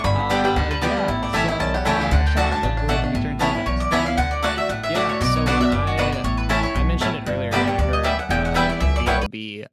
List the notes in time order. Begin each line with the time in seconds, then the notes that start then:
0.04 G1 G2 D3 B5
0.19 B3
0.29 D3 G3 B3 D4 G4 D5 G5
0.44 G3 B3 G4 G5
0.56 D2 D3 D4 F#5
0.71 G3 B4
0.81 D3 G3 B3 G4 D5 G5
0.97 G3
1.08 A1 A2 E4
1.23 A3 D5
1.33 A1 E3 A3 C#4 E4 G4 C#5 E5 A5
1.48 C#4 E4 G5
1.60 B1 E2 C#4 A5
1.74 G4 F#5
1.85 C#2 E3 A3 C#4 E4 C#5 G5 A5
2.00 G4 F5
2.11 D2 D3 D4 F#5
2.27 G5
2.37 D3 A3 D4 F#4 D5 F#5 A5
2.52 D4 A5
2.63 A1 C#3 D4
2.77 D4
2.88 B2 A3 F#4 D5 F#5
3.04 D4
3.14 A1 A2
3.39 E3 A3 B3 C#4 E4 C#5 A5
3.55 C#4 E4
3.66 B1 E2 C#5
3.80 D5
3.91 C#2 E3 A3 B3 C#4 E4 C#5 E5 A5
4.05 C#4 E4 F5
4.17 D2 D3 F#5
4.31 D5
4.43 D3 A3 D4 F#4 C#5 D5 F#5
4.56 D4 F#4 E5
4.69 A1 A2 F#5
4.83 E5
4.94 D3 A3 D4 F#4 D5 F#5
5.09 C#5
5.21 B1 B2 D5
5.36 C#5
5.46 D3 B3 D4 F#4 D5 F#5
5.60 D4 F#4 E5
5.72 F#1 F#2 D5
5.87 F#4
5.97 B2 B3 D4 F#4 B4 D5 F#5
6.12 D5
6.23 A1 A2 C#5
6.37 B4
6.49 E3 A3 C#4 E4 A4 C#5 A5
6.63 C#4 E4 C#5
6.75 B1 B2
7.00 A1 A2 A3 C#4 E4 C#5 A5
7.26 G1 G2
7.51 D3 G3 B3 D4 G4 D5 E5 G5
7.67 B3 G4 C#5
7.78 D2 G2 D5
7.93 D#5
8.03 F#2 G3 B3 D4 G4 D5 E5 G5
8.19 F#5
8.29 E1 E2 G5
8.45 F#5
8.54 E3 G3 B3 E4 B4 E5 G5
8.69 B3 E4 D5
8.80 C#2 F#2 E5
8.96 D5
9.06 B1 G2 G3 B3 E4 B4 C#5 G5
9.21 B4